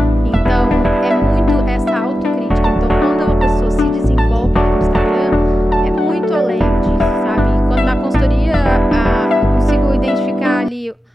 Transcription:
Already playing: fm bass A1, tine electric piano G3 B3 D4 E4
0.33 fm bass E1, synth pluck E5
0.45 fm bass E1, tine electric piano G3 B3 D4 E4
0.71 fm bass D1, synth pluck D4
0.85 fm bass E1, tine electric piano G3 B3 D4 E4
1.10 synth pluck E5
1.22 fm bass G1
1.48 synth pluck D4
1.87 synth pluck E5
2.25 synth pluck D4
2.50 fm bass E1, tine electric piano F#3 A3 D4 F#4
2.64 synth pluck A5
2.76 fm bass D1
2.90 fm bass E1, tine electric piano F#3 A3 D4 F#4
3.02 synth pluck D4
3.27 fm bass E1
3.41 synth pluck A5
3.79 synth pluck D4
4.04 fm bass A1
4.18 synth pluck A5
4.44 fm bass E1
4.55 fm bass E1, tine electric piano F#3 A3 D4 F#4, synth pluck D4
4.81 fm bass D1
4.95 fm bass E1, tine electric piano F#3 A3 D4 F#4, synth pluck A5
5.32 fm bass E1, synth pluck D4
5.72 synth pluck A5
5.98 synth pluck F#5
6.09 synth pluck D4
6.23 synth pluck A4
6.35 synth pluck D5
6.49 synth pluck F#4
6.61 fm bass E1, tine electric piano G3 B3 D4 E4, synth pluck D4
6.86 fm bass D1
7.00 fm bass E1, tine electric piano G3 B3 D4 E4, synth pluck E5
7.37 fm bass G1, synth pluck D4
7.77 synth pluck E5
8.14 fm bass A1, synth pluck D4
8.54 fm bass E1, synth pluck E5
8.66 fm bass E1, tine electric piano G3 B3 D4 E4
8.91 fm bass D1, synth pluck D4
9.05 fm bass E1, tine electric piano G3 B3 D4 E4
9.31 synth pluck E5
9.43 fm bass G1
9.68 synth pluck D4
10.08 synth pluck E5
10.45 synth pluck D4

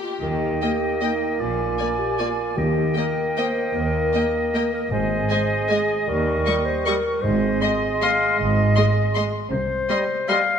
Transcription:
Already playing: violin section G4
0.02 clarinet F4
0.21 double bass section D#2, cello section D#3, bassoon A#3, clarinet G4, oboe D#5, flute section G5
0.62 viola section A#3, clarinet G4, violin section D#5 G5
1.02 viola section A#3, clarinet D#4, violin section D#5 G5
1.40 double bass section A#1, cello section A#2, clarinet F4, oboe D5, flute section G#5
1.79 viola section A#3, violin section D5 G#5
1.99 clarinet G4
2.19 viola section A#3, clarinet F4, violin section D5 G#5
2.56 cello section D#2, double bass section D#2, timpani D#3, bassoon A#3, clarinet G4, oboe D#5, flute section G5
2.95 viola section A#3, clarinet A#4, violin section D#5 G5
3.37 viola section A#3, clarinet C5, violin section D#5 G5
3.75 double bass section D#2, cello section D#2, clarinet A#4
4.14 viola section A#3, violin section D#5 G5
4.54 viola section A#3, violin section D#5 G5
4.73 clarinet A#4
4.91 double bass section G#1, cello section G#2, timpani G#2, bassoon G#3, clarinet C5, oboe D#5, flute section G#5
5.29 viola section G#3, clarinet C5, violin section D#5 G#5
5.68 viola section G#3, clarinet G#4, violin section D#5 G#5
6.08 double bass section D#2, cello section D#2, bassoon G3, clarinet A#4, flute section C#6
6.46 viola section G3, violin section D#5 C#6
6.66 clarinet C5
6.85 viola section G3, clarinet A#4, violin section D#5 C#6
7.22 double bass section G#1, cello section G#2, timpani G#2, bassoon G#3, clarinet C5, oboe D#5, flute section C6
7.61 viola section G#3, clarinet D#5, violin section D#5 C6
8.01 viola section G#3, violin section D#5 C6, clarinet F5
8.39 double bass section G#1, cello section G#2, clarinet D#5
8.76 viola section G#3, violin section D#5 C6
9.14 viola section G#3, violin section D#5 C6
9.51 double bass section C2, cello section C3, clarinet C5
9.89 viola section G3, bassoon G3, violin section D#5 C6, oboe D#5, flute section C6
10.28 bassoon G3, viola section G3, oboe D#5, violin section D#5 C6, clarinet F5, flute section C6

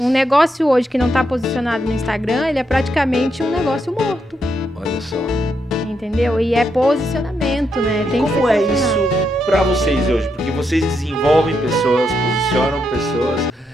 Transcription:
1.00 upright bass E2, steel-string acoustic guitar E3 A3 D4 E4 A4
1.43 steel-string acoustic guitar E3 A3 D4 E4 A4
1.71 steel-string acoustic guitar D4 E4 A4
1.85 upright bass B1, steel-string acoustic guitar E3 A3 D4 E4 A4
2.28 steel-string acoustic guitar E3 A3 D4 E4 A4
2.71 upright bass E2, steel-string acoustic guitar E3 A3 C#4 G#4
3.13 steel-string acoustic guitar E3 A3 C#4 G#4
3.40 steel-string acoustic guitar A3 C#4 G#4
3.56 upright bass A2, steel-string acoustic guitar E3 A3 C#4 G#4
3.99 steel-string acoustic guitar E3 A3 C#4 G#4
4.42 upright bass E2, steel-string acoustic guitar E3 A3 D4 E4 A4
4.85 steel-string acoustic guitar E3 A3 D4 E4 A4
5.12 steel-string acoustic guitar D4 E4 A4
5.28 upright bass B1, steel-string acoustic guitar E3 A3 D4 E4 A4
5.71 steel-string acoustic guitar E3 A3 D4 E4 A4
6.13 upright bass E2, steel-string acoustic guitar E3 A3 D4 E4 A4
6.55 steel-string acoustic guitar E3 A3 D4 E4 A4
6.82 steel-string acoustic guitar D4 E4 A4
6.98 upright bass B1, steel-string acoustic guitar E3 A3 D4 E4 A4
7.41 steel-string acoustic guitar E3 A3 D4 E4 A4
7.72 violin G#4
7.83 upright bass A1, steel-string acoustic guitar C#3 E3 A3 C#4 G#4
8.09 steel-string acoustic guitar A3 C#4 G#4
8.25 steel-string acoustic guitar C#3 E3 A3 C#4 G#4
8.29 violin B4
8.57 violin C#5
8.68 upright bass F#1, steel-string acoustic guitar C#3 E3 A3 C#4 F#4
9.10 steel-string acoustic guitar C#3 E3 A3 C#4 F#4
9.41 violin D5
9.53 upright bass B1, steel-string acoustic guitar B2 F#3 A3 D4 F#4
9.80 steel-string acoustic guitar A3 D4 F#4
9.96 steel-string acoustic guitar B2 F#3 A3 D4 F#4
10.38 upright bass E2, steel-string acoustic guitar E3 B3 D4 G#4
10.81 steel-string acoustic guitar E3 B3 D4 G#4
11.11 violin G#4
11.24 upright bass A1, steel-string acoustic guitar C#3 E3 A3 C#4 G#4
11.51 steel-string acoustic guitar A3 C#4 G#4
11.67 steel-string acoustic guitar C#3 E3 A3 C#4 G#4, violin B4
11.97 violin A4
12.09 upright bass B1, steel-string acoustic guitar B2 F#3 A3 D#4 F#4
12.51 steel-string acoustic guitar B2 F#3 A3 D#4 F#4
12.83 violin G#4
12.94 upright bass E2, steel-string acoustic guitar E3 B3 D4 G#4
13.21 steel-string acoustic guitar B3 D4 G#4
13.37 steel-string acoustic guitar E3 B3 D4 G#4

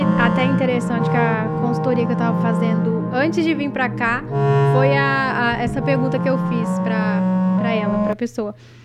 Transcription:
Already playing: ambient pad B2 G#3 D#4 A#4
0.03 bass clarinet F3
0.95 bass clarinet D#3
1.36 bass clarinet F3
1.43 bass clarinet D#3
1.91 bass clarinet F3
4.28 bass clarinet C#3
5.72 bass clarinet D#3
6.17 bass clarinet F3
6.64 bass clarinet F#3
7.58 bass clarinet G#3

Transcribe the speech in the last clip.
até interessante que a consultoria que eu tava fazendo antes de vir pra cá foi a, a- essa pergunta que eu fiz pra ela, pra pessoa.